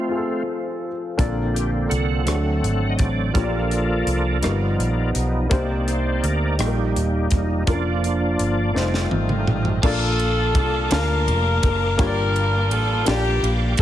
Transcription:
Already playing: F3 A3 C4 F4 A4 C5
0.09 C4 F4 G#4
0.17 A4
1.18 A#1 A#2 D3 A#3 C4 D4 F4 A4 D5, kick, closed hi-hat
1.54 G4, closed hi-hat
1.89 C2 C4 A4 F#5, closed hi-hat
2.24 D2 D3 F#3 A3 C4 D4 F#4 A4, cross-stick, closed hi-hat
2.29 D5
2.63 G#1, closed hi-hat
2.89 D#5
2.98 A1 D5, kick, closed hi-hat
3.32 A#1 A#2 F3 G3 A#3 D4 F4 G4 A4 A#4 D5, kick, closed hi-hat
3.37 C#5
3.43 D5
3.71 closed hi-hat
4.06 C2, closed hi-hat
4.42 G1 G2 F3 G3 A#3 B3 D#4 F4 A#4, cross-stick, closed hi-hat
4.49 B3
4.79 A#1, closed hi-hat
5.15 B1, closed hi-hat
5.49 C2 C3 A#3 C4 D4 D#4 G4 C5 D5, kick, closed hi-hat
5.57 D#4
5.88 C5, closed hi-hat
6.23 D2 A#4, closed hi-hat
6.58 A#1 A#2 G3 A#3 D#4 G4 A4, cross-stick, closed hi-hat
6.67 A#4
6.95 D#1, closed hi-hat
7.31 E1, kick, closed hi-hat
7.67 F1 D3 F3 A#3 C#4 D4 F4 A#4 D5, kick, closed hi-hat
7.73 D4
8.04 closed hi-hat
8.39 G1, closed hi-hat
8.74 F1 D#3 G3 A3 C4 D#4 F4 C5, snare
8.94 snare
9.11 G#1, high tom
9.29 mid tom
9.47 A1, mid tom
9.65 floor tom
9.82 A#1 A#2 A#3 D4 F4 A4 D5 F5 A5 D6, kick, crash
10.19 ride
10.55 C2, kick, ride
10.90 D2 A#3 D4 F4 A#4 F5 A5, snare, ride
11.27 F1, ride
11.63 F#1, kick, ride
11.98 G1 G2 A#3 D4 F4 G4 A#4 C#5 G5, kick, ride
12.07 D5
12.36 ride
12.71 A1 A4, ride
13.05 A#1 A#3 D4 F4 G4 D5, snare, ride
13.43 A#1, ride
13.77 ride

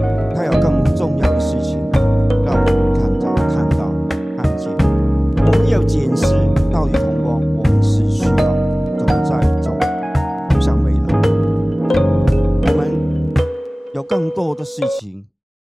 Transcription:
Already playing: G#1 E3 A#3 C#4 D#4 E4 F#4 G#4 C#5 D#5
0.04 A#4 F#5
0.14 E5, cajon slap
0.19 G#4
0.39 E4 C#5
0.50 F#1 E3 A#3 C#4, cajon slap
0.54 D#4 G#4 D#5
0.85 F#1, cajon bass
1.20 D#2 G3 B3 C#4
1.25 D#4 A#4 D#5, cajon slap
1.60 cajon slap
1.91 G#1 F#3 B3 C#4, cajon bass
1.96 D#4 A#4 C#5
2.18 cajon slap
2.30 B4, cajon slap
2.49 F#1 F#3 B3 C#4
2.54 D#4 A#4
2.66 A#4, cajon slap
3.00 cajon slap
3.20 F#3 B3 C#4
3.25 D#4 F#4
3.34 D#2 F#3 A#3 C#4, cajon bass
3.39 D#4 A#4
3.71 D#2, cajon bass
4.09 C#5, cajon slap
4.44 F#4 D#5, cajon bass
4.66 C#4 A#4
4.78 C#2 E3 A#3 C#4, cajon bass
4.82 D#4 G#4
5.16 cajon slap
5.36 G#1 E3 A#3 C#4
5.40 D#4 G#4
5.47 A4
5.53 A#4, cajon slap
5.85 cajon slap
6.06 E3 A#3 C#4
6.11 D#4 G#4
6.18 E3 A#3 C#4, cajon slap
6.22 F#1 D#4 G#4 C#5
6.56 F#1, cajon bass
6.91 D#2 G3 B3 C#4 C#5
6.96 D#4 A#4, cajon slap
7.31 cajon slap
7.62 G#1 F#3 B3 C#4, cajon bass
7.67 D#4 A#4
8.01 cajon slap
8.20 F#1 F#3 B3 C#4
8.25 D#4 A#4
8.38 D#5, cajon slap
8.70 cajon slap
8.92 F#3 B3 C#4
8.96 D#4 A#4
9.06 D#2 F#3 A#3 C#4, cajon bass
9.10 D#4 A#4 F#5
9.42 D#2 C#5, cajon bass
9.66 E5
9.80 F#5, cajon slap
10.03 G#5
10.15 A#5, cajon bass
10.49 C#2 E3 A#3 C#4, cajon bass
10.53 D#4 G#4
10.86 cajon slap
11.07 G#1 E3 A#3 C#4
11.12 D#4 G#4
11.23 A#4, cajon slap
11.56 cajon slap
11.79 E3 A#3 C#4
11.83 D#4 G#4
11.90 F#1 E3 A#3 C#4 C5, cajon slap
11.96 D#4 G#4 C#5
12.28 F#1, cajon bass
12.32 G#4
12.63 D#2 G3 B3 C#4 B4
12.67 D#4 A#4, cajon slap
13.02 cajon slap
13.36 B4, cajon bass, cajon slap
14.11 B4
14.82 C#5

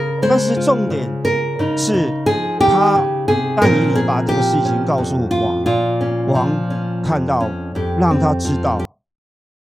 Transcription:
Already playing: C#3 G#4 A#4
0.22 G#3 C5
0.57 F4
0.90 C#3
1.25 A#4
1.59 C#3 D#4
1.94 D#4
2.26 F3 G#4
2.61 D#3 G4
2.96 C#3
3.28 C3 G#4
3.62 A#2 F3 C4 C#4 A#4
3.95 G#4
4.29 F3 G4
4.65 C#4
4.98 F2
5.31 F4
5.66 A#2 F4
6.01 C#4
6.35 F3
6.70 C#4
7.05 F2
7.40 C#4
7.75 F2 G4
8.11 C4
8.45 F3
8.79 G4

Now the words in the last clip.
但是重点是他但以理把这个事情告诉王，王看到，让他知道